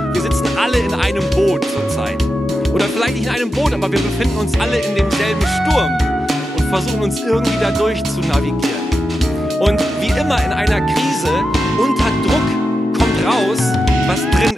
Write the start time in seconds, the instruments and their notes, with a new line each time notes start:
Already playing: slap bass C#2, tine electric piano B3 D#4 E4 G#4
0.04 analog synth lead D#5
0.14 slap bass C#2, tine electric piano B3 D#4 E4 G4, analog synth lead C#5, closed hi-hat
0.22 tine electric piano G#4
0.31 kick, closed hi-hat
0.45 snare
0.73 slap bass E2, analog synth lead B4, kick, snare, closed hi-hat
0.89 closed hi-hat
1.03 analog synth lead C#5, kick, closed hi-hat
1.19 slap bass C#2, snare
1.31 slap bass C#3, tine electric piano B3 D#4 E4 F#4, kick, closed hi-hat
1.39 tine electric piano G#4
1.48 closed hi-hat
1.62 snare
1.77 slap bass G#2
1.90 slap bass D#2, closed hi-hat
2.06 slap bass D2, closed hi-hat
2.20 slap bass C#2, tine electric piano B3 D#4 E4 G#4, kick, closed hi-hat
2.49 slap bass C#2, tine electric piano B3 D#4 E4 F#4, closed hi-hat
2.57 tine electric piano G#4
2.65 kick, closed hi-hat
2.79 snare
2.95 snare, closed hi-hat
3.07 slap bass C#2, closed hi-hat
3.23 closed hi-hat
3.37 closed hi-hat
3.52 slap bass C#2, snare, closed hi-hat
3.66 slap bass C#3, tine electric piano B3 D#4 E4 G#4, kick, closed hi-hat
3.82 closed hi-hat
3.95 slap bass A#1, tine electric piano C4 D4 F4 G4 F5, snare
4.11 closed hi-hat
4.24 slap bass D#2, tine electric piano A#5, kick, open hi-hat
4.40 closed hi-hat
4.53 slap bass D2, tine electric piano C#3 E4 F4 A4, analog synth lead D5, kick, crash
4.60 tine electric piano F#4
4.83 closed hi-hat
4.99 slap bass D2, kick
5.11 slap bass E2, analog synth lead C#5, snare, clap, closed hi-hat
5.41 slap bass F#2, analog synth lead F#5, kick, snare, closed hi-hat
5.70 slap bass E2, kick, closed hi-hat
5.99 slap bass D2, tine electric piano C#4 E4 F#4 G#4, kick, closed hi-hat
6.29 slap bass D3, snare, clap, closed hi-hat
6.58 slap bass C#2, tine electric piano B3 C#4 E4 G#4, analog synth lead F#5, kick, closed hi-hat
6.74 slap bass D2, snare
6.88 slap bass C#2, analog synth lead E5, closed hi-hat
7.17 closed hi-hat
7.32 slap bass C#2
7.45 slap bass B1, snare, clap, closed hi-hat
7.63 snare
7.75 slap bass C#2, closed hi-hat
8.04 slap bass C#2, closed hi-hat
8.22 snare
8.33 slap bass B1, tine electric piano B3 D#4 E4 G#4 B5, kick, closed hi-hat
8.50 tine electric piano G#5
8.62 tine electric piano F#5, snare, clap, closed hi-hat
8.79 tine electric piano G#5
8.92 slap bass E2, tine electric piano B3 D#4 E4 G#4, kick, closed hi-hat
9.09 snare
9.21 slap bass D#2, pipe organ C#3 F#3 A3 D#4, tine electric piano C#4 D#4 F#4 A4, analog synth lead D#5, kick, closed hi-hat
9.50 closed hi-hat
9.66 slap bass D#2, kick
9.79 slap bass E2, snare, clap, closed hi-hat
10.09 slap bass F#2, analog synth lead F#5, kick, snare, closed hi-hat
10.38 slap bass E2, analog synth lead F#5, kick, closed hi-hat
10.66 slap bass D#2, tine electric piano C#4 D#4 F#4 A4, analog synth lead A5, kick, closed hi-hat
10.96 slap bass D#3, snare, clap, closed hi-hat
11.25 slap bass D#2, tine electric piano C#4 D#4 F#4 A4, analog synth lead B5, closed hi-hat
11.40 slap bass A1, analog synth lead C6
11.54 slap bass G#1, pipe organ C3 G#3 F#4, tine electric piano A3 D#4 F#4 A4, horn section A3 F#4 C5, kick, snare, crash
11.60 tine electric piano C4
11.99 slap bass G#1, tine electric piano A3 D#4 F#4 A4, horn section A3 F#4 C5, kick, snare
12.05 tine electric piano C4
12.28 slap bass G#1, tine electric piano A3 D#4 F#4 A4, horn section A3 F#4 C5, kick, snare
12.34 tine electric piano C4
12.99 slap bass G#1, horn section A3 F#4 C5, tine electric piano C4 D#4 F#4 A4, kick, snare, crash
13.30 analog synth lead G#5, snare
13.58 analog synth lead F#5, mid tom
13.74 floor tom
13.87 slap bass C#2, pipe organ C#3 E3 B3 E4, tine electric piano B3 D#4 E4 G#4, horn section B3 G#4 E5, analog synth lead F#5, kick, crash
14.03 closed hi-hat
14.16 tine electric piano B3 C#4 E4 G#4, analog synth lead G#5, closed hi-hat
14.32 slap bass C#2, kick, closed hi-hat
14.45 slap bass B1, snare, clap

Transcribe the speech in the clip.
wir sitzen alle in einem Boot zurzeit. Oder vielleicht nicht in einem Boot, aber wir befinden uns alle in demselben Sturm und versuchen uns irgendwie dadurch zu navigieren. Und wie immer in einer Krise, unter Druck kommt raus, was drin